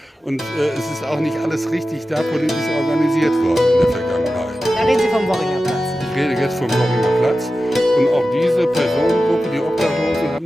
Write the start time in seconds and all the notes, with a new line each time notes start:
0.39 A2 E4
0.76 E4
2.16 B3 E4
2.49 A2 E4
3.22 B3
3.56 B2 B4
3.92 A2
4.26 G#2
4.61 F#2 A4
4.94 F#3
4.99 G#4
5.34 F#4
5.65 C#3 F#4
6.00 C#4
6.36 A3
6.69 B2 F#3 B3 D#4 A4
7.03 F#3
7.72 B2 B4
8.42 B3
8.75 E2 A2 B3 E4 A4
9.09 A2
9.44 B3
9.78 E2 E3 G#3 B3 G#4
10.14 E3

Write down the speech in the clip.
Und äh, es ist auch nicht alles richtig da politisch organisiert worden in der Vergangenheit. Da reden Sie vom Worringer Platz. Ich rede jetzt vom Worringer Platz. Und auch diese Personengruppe, die Obdachlosen, haben